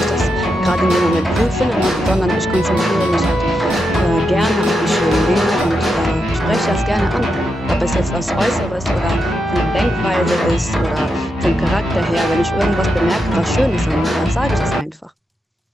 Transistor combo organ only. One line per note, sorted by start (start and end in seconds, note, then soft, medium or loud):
0.00 0.16 G#4 medium
0.20 0.44 A4 medium
0.43 0.64 C#5 loud
0.66 1.09 C#5 medium
2.28 2.54 A4 loud
2.53 2.77 B4 medium
2.75 3.19 C#5 loud
3.22 3.71 B4 loud
3.69 3.94 A4 medium
3.94 5.54 G#4 medium
6.04 6.34 E4 medium
6.35 6.52 F#4 medium
6.53 7.01 G4 medium
6.99 7.47 F#4 medium
7.46 7.68 E4 medium
8.89 9.20 E4 medium
9.17 9.32 F#4 loud
9.32 9.81 G4 loud
9.79 10.28 F#4 loud
10.25 10.48 E4 medium
11.66 11.96 E4 medium
11.98 12.05 F#4 medium
12.14 12.58 G4 loud
12.60 13.09 F#4 loud
13.08 13.18 E4 medium
14.52 14.81 G4 medium